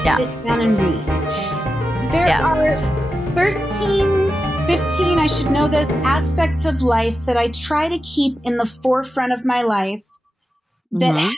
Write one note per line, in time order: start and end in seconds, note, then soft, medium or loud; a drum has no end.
0.05 0.16 D#2 loud
0.05 0.14 C4 loud
0.05 0.14 D#4 loud
0.05 0.14 G4 medium
0.05 0.13 A#4 loud
0.05 0.13 C5 loud
0.05 0.13 D#5 loud
0.05 cowbell loud
0.05 high conga loud
0.05 high timbale medium
0.05 long guiro loud
0.05 claves loud
0.05 maracas loud
0.20 0.43 C3 medium
0.49 0.60 D#2 loud
0.49 0.58 C4 medium
0.49 0.58 D#4 loud
0.49 0.58 G4 loud
0.49 0.57 A#4 loud
0.49 0.57 C5 loud
0.49 0.57 D#5 loud
0.49 cowbell loud
0.49 high conga loud
0.49 high timbale loud
0.49 long guiro loud
0.49 claves loud
0.49 maracas loud
0.64 0.87 F3 loud
0.78 0.89 D#2 medium
0.78 0.87 C4 loud
0.78 0.88 D#4 loud
0.78 0.87 G4 loud
0.78 0.86 A#4 loud
0.78 0.86 C5 loud
0.78 0.86 D#5 loud
0.78 cowbell loud
0.78 high conga loud
0.78 high timbale medium
0.78 claves medium
0.78 maracas loud
1.07 1.18 D#2 loud
1.07 1.15 D#3 medium
1.07 1.17 C4 medium
1.07 1.17 D#4 medium
1.07 1.17 G4 loud
1.07 1.15 A#4 loud
1.07 1.16 C5 loud
1.07 1.16 D#5 loud
1.07 cowbell medium
1.07 high conga loud
1.07 high timbale medium
1.07 long guiro loud
1.07 claves medium
1.07 maracas loud
1.22 1.50 D#5 loud
1.22 cowbell loud
1.22 high conga soft
1.22 low agogo loud
1.22 long guiro medium
1.22 claves medium
1.22 maracas medium
1.37 1.61 G3 medium
1.37 1.61 G4 medium
1.37 1.61 G5 medium
1.37 low agogo medium
1.51 1.80 C5 medium
1.51 cowbell medium
1.51 high conga loud
1.51 low agogo medium
1.51 short guiro medium
1.51 maracas medium
1.66 2.06 A#1 loud
1.66 1.90 C4 medium
1.66 1.90 C5 medium
1.66 1.90 C6 medium
1.66 cowbell medium
1.66 high conga soft
1.66 low conga medium
1.66 low agogo loud
1.66 short guiro medium
1.66 claves medium
1.66 maracas soft
1.80 2.09 A#4 loud
1.80 cowbell medium
1.80 high conga soft
1.80 low conga medium
1.80 long guiro medium
1.80 maracas medium
1.95 2.07 G3 medium
1.95 2.07 G4 medium
1.95 2.07 G5 medium
1.95 high conga soft
1.95 low agogo medium
1.95 maracas medium
2.09 2.77 F1 medium
2.09 2.33 C4 medium
2.09 2.37 A#4 loud
2.09 2.34 C5 medium
2.09 2.34 C6 medium
2.09 cowbell medium
2.09 high conga medium
2.09 low agogo loud
2.09 short guiro medium
2.09 claves medium
2.09 maracas medium
2.24 cowbell medium
2.24 high conga medium
2.24 short guiro medium
2.24 maracas soft
2.38 2.63 C3 medium
2.38 2.63 C4 medium
2.38 2.46 C5 loud
2.38 2.63 C5 medium
2.38 cowbell loud
2.38 high conga soft
2.38 low agogo medium
2.38 long guiro medium
2.38 maracas medium
2.54 3.08 G#4 medium
2.54 high conga soft
2.68 2.80 D#3 medium
2.68 2.80 D#4 medium
2.68 2.80 D#5 medium
2.68 cowbell medium
2.68 high conga loud
2.68 low agogo loud
2.68 short guiro medium
2.68 claves medium
2.68 maracas medium
2.82 3.09 C2 loud
2.82 3.07 C3 medium
2.82 3.07 C4 medium
2.82 3.07 C5 medium
2.82 high conga soft
2.82 low agogo medium
2.82 short guiro medium
2.82 maracas soft
2.97 cowbell loud
2.97 high conga soft
2.97 low agogo medium
2.97 long guiro medium
2.97 maracas medium
3.11 3.25 C2 medium
3.11 3.36 F3 medium
3.11 3.36 F4 medium
3.11 3.36 F5 medium
3.11 high conga soft
3.11 low agogo loud
3.11 claves medium
3.11 maracas medium
3.26 3.94 A#1 medium
3.26 cowbell medium
3.26 high conga medium
3.26 low timbale medium
3.26 short guiro medium
3.26 maracas medium
3.41 3.65 D4 medium
3.41 3.65 D5 medium
3.41 3.65 D6 medium
3.41 cowbell medium
3.41 high conga soft
3.41 short guiro medium
3.41 maracas soft
3.55 3.83 D5 loud
3.55 cowbell loud
3.55 high conga soft
3.55 low agogo loud
3.55 claves medium
3.55 maracas medium
3.70 3.94 G#3 medium
3.70 3.94 G#4 medium
3.70 3.94 G#5 medium
3.70 high conga soft
3.70 low agogo medium
3.84 3.92 A#4 medium
3.84 cowbell medium
3.84 high conga loud
3.84 low agogo medium
3.84 short guiro medium
3.84 maracas medium
3.99 4.40 F2 loud
3.99 4.24 D4 medium
3.99 4.27 C5 loud
3.99 4.24 D5 medium
3.99 4.24 D6 medium
3.99 cowbell medium
3.99 high conga soft
3.99 low conga medium
3.99 low agogo loud
3.99 short guiro medium
3.99 claves medium
3.99 maracas soft
4.14 cowbell medium
4.14 high conga soft
4.14 low conga medium
4.14 long guiro medium
4.14 maracas medium
4.28 4.40 G#3 medium
4.28 4.41 G#4 medium
4.28 4.58 D5 loud
4.28 4.41 G#5 medium
4.28 high conga soft
4.28 low agogo medium
4.28 maracas medium
4.43 5.11 D#2 medium
4.43 4.67 D4 medium
4.43 4.68 D5 medium
4.43 4.68 D6 medium
4.43 cowbell medium
4.43 high conga medium
4.43 low agogo loud
4.43 short guiro medium
4.43 claves medium
4.43 maracas medium
4.57 5.56 D#5 loud
4.57 cowbell medium
4.57 high conga medium
4.57 short guiro medium
4.57 maracas soft
4.72 4.96 C3 medium
4.72 4.97 C4 medium
4.72 4.97 C5 medium
4.72 cowbell loud
4.72 high conga soft
4.72 low agogo medium
4.72 long guiro medium
4.72 maracas medium
4.87 high conga soft
4.87 maracas medium
5.02 5.14 D#3 medium
5.02 5.14 D#4 medium
5.02 5.14 D#5 medium
5.02 cowbell medium
5.02 high conga loud
5.02 low agogo loud
5.02 short guiro medium
5.02 claves medium
5.02 maracas medium
5.16 5.57 A#1 loud
5.16 5.40 C3 medium
5.16 5.40 C4 loud
5.16 5.41 C5 medium
5.16 high conga soft
5.16 low agogo medium
5.16 short guiro medium
5.16 maracas soft
5.30 cowbell loud
5.30 high conga soft
5.30 high timbale loud
5.30 low agogo medium
5.30 long guiro medium
5.30 maracas medium
5.45 5.69 G3 medium
5.45 5.70 G4 medium
5.45 5.70 G5 medium
5.45 high conga soft
5.45 high timbale loud
5.45 low agogo loud
5.45 claves medium
5.45 maracas medium
5.59 5.86 D#2 medium
5.59 cowbell medium
5.59 high conga medium
5.59 low timbale medium
5.59 short guiro medium
5.59 maracas medium
5.75 5.87 C4 medium
5.75 5.87 C5 medium
5.75 5.87 C6 medium
5.75 cowbell medium
5.75 high conga soft
5.75 low timbale medium
5.75 short guiro medium
5.75 maracas soft
5.89 9.69 D#2 loud
5.89 9.69 D#3 medium
5.89 9.69 A#3 medium
5.89 9.69 C4 medium
5.89 9.69 D#4 medium
5.89 9.69 G4 medium
5.89 9.69 A#4 loud
5.89 low bongo loud
5.89 low conga medium
5.89 low timbale medium
5.89 long guiro loud
5.89 claves loud
5.89 maracas loud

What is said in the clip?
yeah. sit down and read. There yeah. are 13, 15, I should know this, aspects of life that I try to keep in the forefront of my life that mm-hmm.